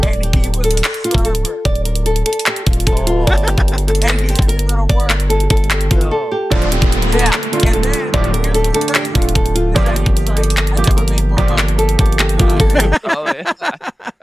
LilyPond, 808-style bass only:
\new Staff \with { instrumentName = "808-style bass" } { \clef bass \time 4/4 \key g \dorian \tempo 4 = 148 d,,8. d,,4~ d,,16 r8. d,,8 cis,,16 r8 | d,,4. r4 d,,8 d,,4 | g,,8. g,,2 g,,4~ g,,16 | g,,4. g,,4 g,,8 r4 |
d,,8. d,,4~ d,,16 r8. d,,8 cis,,16 r8 | d,,4. r4 d,,8 d,,4 | g,,8. g,,2 g,,4~ g,,16 | g,,4. g,,4 g,,8 g,,4 | }